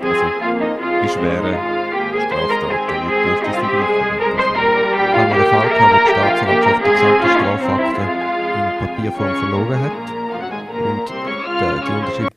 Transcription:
0.02 F2 C4 G#4 G#5
0.21 C5
0.40 F2 A#3 F4 G#4 F5
0.60 D#4 C5 D#5
0.79 F2 G#3 F4 G#4 F5
0.99 C5
1.17 G#1 C4 G#4 C5
1.27 C#4 C#5
1.37 D#4 C5 D#5
1.55 G#1 F4 G#4 F5
1.76 C5
1.93 G#1 A#3 G4 G#4 G5
2.13 G#4 C5 G#5
2.32 G#1 G#3 C5 C6
2.51 A#4 D#5 A#5
2.70 G#1 C4 G#4 C5 G#5
2.88 G4 D#5 G5
3.06 G#1 G#4 C5 G#5
3.26 D#5
3.44 C2 C4 D#4 C5 D#5
3.53 F4 F5
3.62 G4 D#5 G5
3.81 C2 G#3 G#4 C5 G#5
4.01 D#5
4.19 C2 A#4 C5 A#5
4.37 C5 D#5 C6
4.56 A#1 G3 A#4 G5 A#5
4.77 G5
4.94 A#1 G4 G5
5.13 F4 F5 G5
5.32 A#1 A#3 G4 G5
5.52 G5
5.70 A#1 A#4 E5 A#5
5.89 E5
6.08 A#1 G4 E5 G5
6.26 F4 E5 F5
6.46 A#1 A#3 G4 E5 G5
6.64 A#4 E5 A#5
6.84 G#1 C4 G#4 F5 G#5
7.03 F5
7.22 A#1 C#4 F4 F5 G5
7.42 C#4 C#5 G5
7.60 C2 C4 C5 A#5
7.80 E4 E5 A#5
7.99 F2 G#3 F4 F5 G#5
8.20 G#5
8.39 F2 C6
8.78 F2 G#5
8.98 G5
9.17 C#2 C#3 C#4 C#5 C#6
9.56 A#1 A#2 A#3 A#4 A#5
9.74 G#1 G#2 G#3 G#4 G#5
9.94 A#1 A#2 A#3 A#4 A#5
10.32 F1 F2 F3 F4 F5
10.41 F#2 F#3 F#4 F#5
10.51 G#1 G#2 G#3 G#4 G#5
10.70 A#1 A#2 A#3 A#4 A#5
11.08 C2 C3 C4 C5 C6
11.27 C#2 C#3 C#4 C#5 C#6
11.45 C#2 C#3 F4 F5 F6
11.84 C#4 C#5 C#6
12.03 C4 C5 C6
12.22 C#4 C#5 C#6

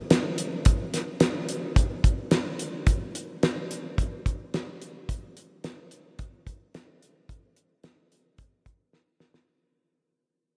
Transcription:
0.10 snare, closed hi-hat
0.38 closed hi-hat
0.65 kick, closed hi-hat
0.94 snare, closed hi-hat
1.20 snare, closed hi-hat
1.49 closed hi-hat
1.76 kick, closed hi-hat
2.04 kick, closed hi-hat
2.31 snare, closed hi-hat
2.59 closed hi-hat
2.87 kick, closed hi-hat
3.15 closed hi-hat
3.43 snare, closed hi-hat
3.71 closed hi-hat
3.98 kick, closed hi-hat
4.26 kick, closed hi-hat
4.54 snare, closed hi-hat
4.82 closed hi-hat
5.09 kick, closed hi-hat
5.37 closed hi-hat
5.64 snare, closed hi-hat
5.91 closed hi-hat
6.19 kick, closed hi-hat
6.47 kick, closed hi-hat
6.75 snare, closed hi-hat
7.03 closed hi-hat
7.29 kick, closed hi-hat
7.57 closed hi-hat
7.84 snare, closed hi-hat
8.12 closed hi-hat
8.38 kick, closed hi-hat
8.66 kick, closed hi-hat
8.93 snare
9.20 snare
9.34 snare

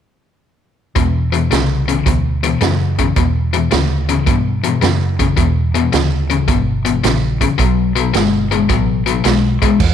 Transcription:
0.96 E2 B2, kick, closed hi-hat
1.32 E2 B2, closed hi-hat
1.51 C2 E2 C#3, snare, closed hi-hat
1.88 E2 C#3, closed hi-hat
2.06 D2 E2 B2, kick, closed hi-hat
2.43 E2 B2, closed hi-hat
2.61 E2 F#2 C#3, snare, closed hi-hat
2.98 E2 C#3, kick, closed hi-hat
3.16 E2 B2, kick, closed hi-hat
3.53 E2 B2, closed hi-hat
3.71 D2 E2 C#3, snare, closed hi-hat
4.09 E2 C#3, closed hi-hat
4.26 E2 G2 B2, kick, closed hi-hat
4.64 E2 B2, closed hi-hat
4.81 E2 F#2 C#3, snare, closed hi-hat
5.19 E2 C#3, kick, closed hi-hat
5.37 E2 B2, kick, closed hi-hat
5.74 E2 B2, closed hi-hat
5.92 D2 E2 C#3, snare, closed hi-hat
6.30 E2 C#3, closed hi-hat
6.48 G1 E2 B2, kick, closed hi-hat
6.85 E2 B2, closed hi-hat
7.04 A#1 E2 C#3, snare, closed hi-hat
7.41 E2 C#3, kick, closed hi-hat
7.58 B1 B2 F#3, kick, closed hi-hat
7.96 B2 F#3, closed hi-hat
8.14 G1 B2 G#3, snare, closed hi-hat
8.51 B2 G#3, closed hi-hat
8.69 A1 B2 F#3, kick, closed hi-hat
9.06 B2 F#3, closed hi-hat
9.24 B1 B2 G#3, snare, closed hi-hat
9.62 B2 G#3, muted fingered electric bass stroke, kick, closed hi-hat
9.80 E2, kick, crash

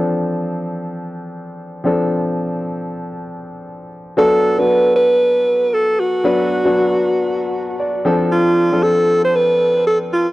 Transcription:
Already playing: F3 C4 D4 A4
1.84 F3 C4 D4 A4
4.17 F#3 B3 D4 A4
4.58 F#3 B3 D4 F#4 B4
4.96 B4
5.74 A4
6.00 F#4
6.24 F#3 B3 D4 B4
6.65 F#3 B3 D4 F#4
7.80 D5
8.05 F3 C4 D4 A4
8.32 F4
8.72 F3 C4 D4 A4
8.83 A4
9.25 C5
9.35 B4
9.87 A4
10.13 F4

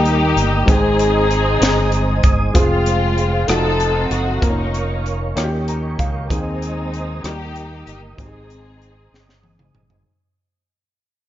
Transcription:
Already playing: D#2 D#3 G3 A#3 D#4 G4 A#4 D#5 G5 D#6
0.05 closed hi-hat
0.36 G1, closed hi-hat
0.66 G#1 G#2 G#3 C4 D#4 C5 G#5 D#6, kick, closed hi-hat
0.70 C4 D#4 G#4
0.99 closed hi-hat
1.31 closed hi-hat
1.61 G1, snare, closed hi-hat
1.92 closed hi-hat
2.23 G1, kick, closed hi-hat
2.54 F1 G#3 C4 F4 G#4 C5 F5 C6, kick, closed hi-hat
2.58 G#3 C4
2.86 closed hi-hat
3.18 closed hi-hat
3.47 F1 F3 A3 D#4 F#4 A4 F#5 D#6, cross-stick, closed hi-hat
3.51 C4 D#4 A4
3.80 closed hi-hat
4.11 F#1 F#4, closed hi-hat
4.41 F1 A#3 C4 F4 A#4 C#5 C#6, kick, closed hi-hat
4.45 A#3 C#4 D#4
4.74 closed hi-hat
5.06 closed hi-hat
5.36 D#2 D#3 A#3 C#4 D#4 F4 D#5 G5, cross-stick, closed hi-hat
5.44 G4
5.68 A#5, closed hi-hat
5.99 C#2 F5, kick, closed hi-hat
6.29 D#2 D#3 G#3 C4 D#4 G#4 C5 D#5 G#5 D#6, kick, closed hi-hat
6.33 G#3
6.62 closed hi-hat
6.94 closed hi-hat
7.23 D#2 D#3 G3 A#3 D#4 G4 A#4 G5 D#6, cross-stick, closed hi-hat
7.27 A#3
7.56 closed hi-hat
7.86 G1 G4, closed hi-hat
8.17 G#1 G#2 G#3 C4 D#4 G4 G#4 C5 G#5, kick, closed hi-hat
8.27 G#4
8.50 closed hi-hat
8.82 closed hi-hat
9.12 G1, snare
9.29 snare
9.43 high tom
9.59 mid tom
9.75 G1, mid tom
9.90 floor tom

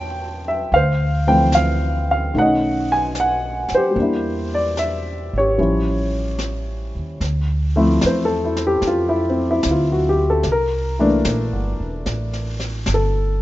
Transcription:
Already playing: E2 G3 A#3 C#4 E4 C#5 E5 G5 A5
0.48 E5
0.71 D2 F5, brush sweep
0.76 C5
1.27 E3 F3 A3 C4 G5
1.52 F5, snare, hi-hat pedal
2.11 F5
2.34 B1 D#3 A3 C#4, brush sweep
2.38 D#4 D#5 F#5
2.92 G#5
3.15 snare, hi-hat pedal
3.20 F#5
3.68 muted upright bass stroke, snare
3.75 G4 C5
3.91 G3 A#3
3.96 E2 D4, brush sweep
4.02 E4
4.54 D5
4.77 E5, snare, hi-hat pedal
5.33 G#1
5.38 G4 C#5
5.57 A1 F3 G3 C#4 E4, brush sweep
6.39 snare, hi-hat pedal
6.95 D#2
7.20 D2, brush sweep, snare
7.76 F3 A3 C4 E4
8.01 E2, snare, hi-hat pedal
8.06 C5
8.25 A4
8.45 E4
8.57 snare
8.67 G4
8.82 F2, brush sweep, snare
8.87 F4
9.09 E4
9.30 C4
9.51 E4
9.63 D2, snare, hi-hat pedal
9.71 F4
9.92 F#4
10.09 G4
10.30 A4
10.43 C2, brush sweep, snare
10.52 A#4
10.99 E3 A3 A#3 D4
11.25 A#1, snare, hi-hat pedal
11.52 G1
11.80 E1
12.06 A1, brush sweep, snare
12.33 snare
12.60 snare
12.86 G1, snare, hi-hat pedal
12.94 A4

